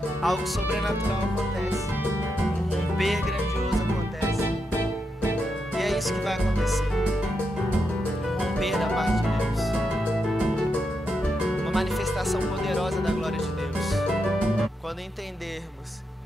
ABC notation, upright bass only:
X:1
M:4/4
L:1/8
Q:1/4=180
K:D
V:1 name="Upright bass" clef=bass
D,,3 A,,,3 G,,,2- | G,,,3 D,,3 E,,2- | E,,3 B,,,3 A,,,2 | z A,,, A,,, z A,,, z2 A,,, |
z3 A,,,3 G,,,2- | G,,,3 D,,3 E,,2- | E,,3 B,,,3 A,,,2- | A,,,3 A,,3 D,,2- |
D,,3 D,,3 G,,,2- | G,,,3 D,,3 E,,2- | E,,3 G,,3 A,,2 |]